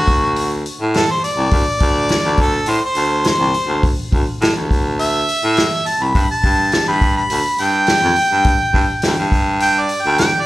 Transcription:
0.00 0.64 D2 medium
0.00 0.53 F#4 loud
0.07 kick medium
0.07 open hi-hat medium
0.36 open hi-hat medium
0.66 open hi-hat medium
0.81 1.04 A2 medium
0.94 1.09 A4 medium
0.94 snare loud
0.94 open hi-hat medium
1.11 1.24 C5 medium
1.24 2.36 D5 medium
1.24 open hi-hat medium
1.38 1.50 C2 medium
1.51 1.64 D2 medium
1.51 kick loud
1.51 open hi-hat medium
1.80 2.17 D2 medium
1.80 kick medium
1.80 open hi-hat medium
2.09 snare loud
2.09 open hi-hat medium
2.25 2.61 D2 medium
2.37 kick medium
2.37 open hi-hat medium
2.41 2.71 A4 medium
2.66 2.80 A2 medium
2.66 open hi-hat medium
2.70 2.83 C5 medium
2.85 3.26 C5 medium
2.95 3.32 D2 medium
2.95 open hi-hat soft
3.24 3.83 C5 medium
3.24 snare loud
3.24 open hi-hat medium
3.40 3.52 C2 medium
3.54 open hi-hat soft
3.67 3.92 D2 medium
3.83 kick medium
3.83 open hi-hat medium
4.12 4.25 D2 medium
4.12 kick medium
4.12 open hi-hat medium
4.41 4.53 A2 medium
4.41 snare loud
4.41 open hi-hat medium
4.56 5.27 D2 medium
4.71 kick medium
4.71 open hi-hat soft
4.99 5.89 E5 loud
4.99 open hi-hat medium
5.29 open hi-hat medium
5.44 5.67 A2 medium
5.57 snare loud
5.57 open hi-hat medium
5.86 6.04 A5 medium
5.86 open hi-hat medium
6.01 6.13 C2 medium
6.01 6.30 B5 medium
6.15 6.27 G2 medium
6.15 kick medium
6.15 open hi-hat medium
6.31 6.86 A5 medium
6.43 6.79 G2 medium
6.43 kick medium
6.43 open hi-hat medium
6.72 snare loud
6.72 open hi-hat medium
6.87 7.23 G2 medium
6.87 7.16 B5 medium
7.01 kick medium
7.01 open hi-hat medium
7.17 7.63 B5 medium
7.30 7.43 D2 medium
7.30 open hi-hat medium
7.58 7.95 G2 medium
7.58 9.29 G5 loud
7.58 open hi-hat medium
7.87 snare loud
7.87 open hi-hat medium
8.03 8.15 F2 medium
8.16 open hi-hat soft
8.32 8.55 G2 medium
8.44 kick loud
8.44 open hi-hat medium
8.74 8.86 G2 medium
8.74 kick medium
8.74 open hi-hat medium
9.02 9.16 D2 medium
9.02 snare loud
9.02 open hi-hat medium
9.19 9.89 G2 medium
9.32 kick medium
9.32 open hi-hat medium
9.60 9.82 G5 loud
9.60 open hi-hat medium
9.81 10.03 D5 medium
9.89 open hi-hat medium
10.02 10.29 D2 loud
10.02 10.19 G5 medium
10.18 10.42 G5 loud
10.18 snare loud
10.18 open hi-hat medium
10.41 10.45 D5 medium

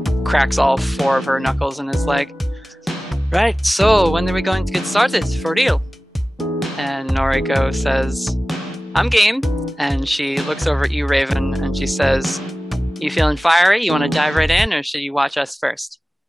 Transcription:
0.04 0.64 B1 loud
0.04 1.43 F#3 medium
0.04 1.44 B3 medium
0.04 1.44 E4 medium
0.04 1.45 A4 medium
0.04 kick loud
0.04 closed hi-hat medium
0.30 closed hi-hat soft
0.53 closed hi-hat soft
0.77 0.92 B1 medium
0.77 closed hi-hat soft
0.99 snare loud
0.99 closed hi-hat medium
1.24 closed hi-hat soft
1.46 1.63 C#2 loud
1.46 closed hi-hat medium
1.71 closed hi-hat soft
1.93 2.17 E3 loud
1.93 2.17 C#4 medium
1.93 2.17 D#4 medium
1.93 2.18 B4 loud
1.93 kick loud
1.93 closed hi-hat loud
2.18 closed hi-hat soft
2.40 kick medium
2.40 closed hi-hat medium
2.65 closed hi-hat soft
2.87 snare loud
2.87 closed hi-hat medium
3.11 3.69 C#2 medium
3.11 closed hi-hat soft
3.34 closed hi-hat medium
3.59 closed hi-hat soft
3.80 4.39 F#1 loud
3.80 5.65 F#3 medium
3.80 5.66 C#4 medium
3.80 5.66 E4 medium
3.80 5.67 A4 loud
3.80 kick loud
3.80 closed hi-hat medium
4.06 closed hi-hat soft
4.28 closed hi-hat soft
4.52 4.67 F#1 medium
4.52 closed hi-hat soft
4.75 snare loud
4.75 closed hi-hat medium
4.99 closed hi-hat soft
5.21 5.38 B1 loud
5.21 closed hi-hat medium
5.46 closed hi-hat soft
5.68 kick loud
5.68 closed hi-hat loud
5.93 closed hi-hat soft
6.15 kick medium
6.15 closed hi-hat medium
6.39 6.61 E3 medium
6.39 6.61 B3 medium
6.39 6.62 D#4 medium
6.39 6.62 G#4 loud
6.39 closed hi-hat soft
6.62 snare loud
6.62 closed hi-hat medium
6.87 closed hi-hat soft
7.09 7.41 E1 medium
7.09 kick medium
7.09 closed hi-hat medium
7.33 7.50 E3 medium
7.33 7.50 B3 medium
7.33 7.51 D#4 medium
7.33 7.51 G#4 medium
7.33 closed hi-hat soft
7.54 8.14 B1 loud
7.54 8.93 F#3 medium
7.54 8.94 B3 medium
7.54 8.94 E4 medium
7.54 8.95 A4 medium
7.54 kick loud
7.54 closed hi-hat medium
7.80 closed hi-hat soft
8.03 closed hi-hat soft
8.27 8.42 B1 medium
8.27 closed hi-hat soft
8.50 snare loud
8.50 closed hi-hat medium
8.74 closed hi-hat soft
8.96 9.13 C#2 loud
8.96 closed hi-hat medium
9.21 closed hi-hat soft
9.42 9.67 E3 medium
9.42 9.67 C#4 medium
9.42 9.67 D#4 medium
9.42 9.67 B4 loud
9.42 kick loud
9.42 closed hi-hat medium
9.68 closed hi-hat soft
9.90 kick medium
9.90 closed hi-hat medium
10.15 closed hi-hat soft
10.37 snare loud
10.37 closed hi-hat medium
10.62 11.19 C#2 medium
10.62 closed hi-hat soft
10.84 closed hi-hat medium
11.08 closed hi-hat soft
11.29 11.89 F#1 loud
11.29 13.15 F#3 medium
11.29 13.15 C#4 medium
11.29 13.16 E4 medium
11.29 13.17 A4 medium
11.29 kick loud
11.29 closed hi-hat medium
11.55 closed hi-hat soft
11.78 closed hi-hat soft
12.02 12.17 F#1 medium
12.02 closed hi-hat soft
12.24 snare loud
12.24 closed hi-hat medium
12.49 closed hi-hat soft
12.72 12.88 B1 loud
12.72 closed hi-hat medium
12.96 closed hi-hat soft
13.18 kick loud
13.18 closed hi-hat medium
13.43 closed hi-hat soft
13.65 closed hi-hat medium
13.89 14.11 E3 medium
13.89 14.11 B3 medium
13.89 14.12 D#4 medium
13.89 14.12 G#4 medium
13.89 closed hi-hat soft
14.12 snare loud
14.12 closed hi-hat medium
14.37 14.67 E1 medium
14.37 closed hi-hat soft
14.59 kick medium
14.59 closed hi-hat medium

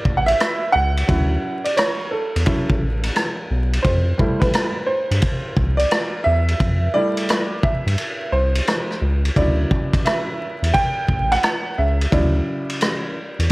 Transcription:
0.00 0.15 D5 loud
0.05 0.34 A1 medium
0.05 kick medium
0.17 0.27 F#5 medium
0.26 0.75 E5 loud
0.26 ride medium
0.40 cross-stick loud
0.40 hi-hat pedal soft
0.40 ride medium
0.72 1.03 C#2 loud
0.72 1.61 F#5 loud
0.97 ride medium
1.07 1.37 D2 loud
1.07 1.58 F#3 medium
1.07 1.58 C#4 soft
1.07 1.59 E4 medium
1.07 kick medium
1.07 ride medium
1.65 1.77 D5 medium
1.65 ride medium
1.77 2.13 C#5 medium
1.77 cross-stick loud
1.77 hi-hat pedal medium
1.77 ride medium
2.11 3.46 A4 medium
2.36 2.45 E2 medium
2.36 ride medium
2.45 2.77 F#3 soft
2.45 2.77 C#4 soft
2.45 2.77 E4 medium
2.45 kick medium
2.45 ride medium
2.70 kick medium
2.82 3.10 A1 medium
3.03 cross-stick soft
3.03 ride medium
3.16 cross-stick medium
3.16 hi-hat pedal soft
3.16 ride medium
3.51 3.79 B1 loud
3.73 ride medium
3.83 4.13 F2 loud
3.83 4.37 C5 medium
3.83 kick medium
3.83 ride medium
4.18 4.68 G3 medium
4.18 4.69 A3 soft
4.18 4.69 E4 medium
4.18 kick medium
4.40 4.88 B4 medium
4.40 kick medium
4.40 ride medium
4.53 cross-stick loud
4.53 hi-hat pedal soft
4.53 ride medium
4.87 5.75 C5 medium
5.11 5.21 G2 loud
5.11 ride medium
5.22 kick medium
5.22 ride medium
5.57 5.86 C2 medium
5.57 kick medium
5.77 6.26 D5 loud
5.77 ride medium
5.91 cross-stick loud
5.91 hi-hat pedal soft
5.91 ride medium
6.24 6.55 E2 loud
6.24 6.96 E5 loud
6.48 ride soft
6.60 6.89 F2 loud
6.60 kick loud
6.60 ride medium
6.94 7.45 G3 medium
6.94 7.45 A3 soft
6.94 7.45 E4 medium
6.94 7.65 D5 loud
7.17 ride medium
7.29 cross-stick loud
7.29 hi-hat pedal medium
7.29 ride medium
7.63 8.29 E5 medium
7.63 kick medium
7.86 7.96 G2 medium
7.86 ride medium
7.98 ride medium
8.32 8.61 C2 medium
8.32 8.98 C5 medium
8.55 ride medium
8.67 cross-stick medium
8.67 hi-hat pedal soft
8.67 ride medium
8.91 cross-stick soft
9.02 9.30 C#2 loud
9.25 ride medium
9.36 9.65 D2 loud
9.36 10.36 C#3 soft
9.36 10.36 F#3 soft
9.36 10.36 E4 medium
9.36 10.08 D5 medium
9.36 kick medium
9.36 ride medium
9.71 kick medium
9.93 kick medium
9.93 ride medium
10.05 10.70 E5 medium
10.05 cross-stick loud
10.05 hi-hat pedal soft
10.05 ride medium
10.63 10.72 E2 medium
10.63 ride medium
10.74 11.33 G5 loud
10.74 kick medium
10.74 ride medium
11.08 11.37 A1 medium
11.08 kick medium
11.32 11.79 F#5 loud
11.32 cross-stick soft
11.32 ride medium
11.43 cross-stick loud
11.43 hi-hat pedal soft
11.43 ride medium
11.78 12.07 C#2 loud
11.78 12.13 E5 medium
12.01 ride medium
12.12 12.41 D2 loud
12.12 13.12 C#3 medium
12.12 13.11 F#3 medium
12.12 13.12 E4 medium
12.12 13.51 D5 medium
12.12 kick medium
12.12 ride medium
12.70 ride medium
12.81 cross-stick loud
12.81 hi-hat pedal soft
12.81 ride medium
13.39 13.48 E2 medium
13.39 ride medium

